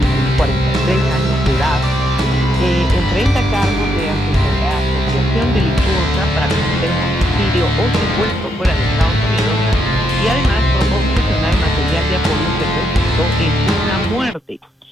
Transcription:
<<
  \new Staff \with { instrumentName = "Lead electric guitar" } { \time 4/4 \key c \lydian \tempo 4 = 84 r4 e''4. d''8 b'8 b'8 | b''16 b''16 d'''2. r8 | r1 | r1 |
r1 | }
  \new Staff \with { instrumentName = "Distorted electric guitar" } { \clef bass \time 4/4 \key c \lydian <c g c'>2 <c g c'>2 | <g, d g>2 <c g c'>2 | <d, d>4 <f, f>4 <d, d>4 <f, f>8 r8 | <d, d>8 <a, a>4 <f, f>4 <c c'>4 <gis, gis>8 |
<d, d>4 <f, f>4 <d, d>4 <f, f>8 r8 | }
  \new Staff \with { instrumentName = "Picked electric bass" } { \clef bass \time 4/4 \key c \lydian c,8 c,8 c,8 c,8 c,8 c,8 c,8 c,8 | g,,8 g,,8 g,,8 g,,8 c,8 c,8 c,8 c,8 | d,,4 f,,4 d,,4 f,,8 r8 | d,,8 a,,4 f,,4 c,4 gis,,8 |
d,,4 f,,4 d,,4 f,,8 r8 | }
  \new DrumStaff \with { instrumentName = "Drums" } \drummode { \time 4/4 <hho bd>8 <hho bd>8 <hho sn>8 hho8 <hho bd>8 hho8 <hho sn>8 hho8 | <hho bd>8 <hho bd>8 <hho sn>8 hho8 <hho bd>8 hho8 sn8 toml16 tomfh16 | <cymc bd>8 cymc8 <cymc sn>8 cymc8 <cymc bd>8 cymc8 <cymc sn>8 cymc8 | <cymc bd>8 <cymc bd>8 <cymc sn>8 <cymc bd>8 cymc8 <cymc bd>8 <cymc sn>8 <cymc bd>8 |
<cymc bd>8 cymc8 <cymc sn>8 <cymc sn>8 <cymc bd>8 cymc8 <cymc sn>8 cymc8 | }
>>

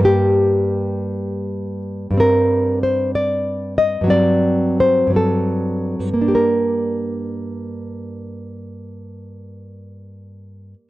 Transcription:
\new Staff \with { instrumentName = "Nylon-string guitar" } { \time 6/8 \key g \minor \tempo 4. = 54 << { g'2~ g'8 r8 | bes'4 c''8 d''4 ees''8 | d''4 c''8 a'4. | <g, bes d' g' bes'>2.~ |
<g, bes d' g' bes'>2. | } \\ { <g, g bes>2. | <g, g c'>2. | <g, fis c'>4. <g, fis c'>4. | r2. |
r2. | } >> }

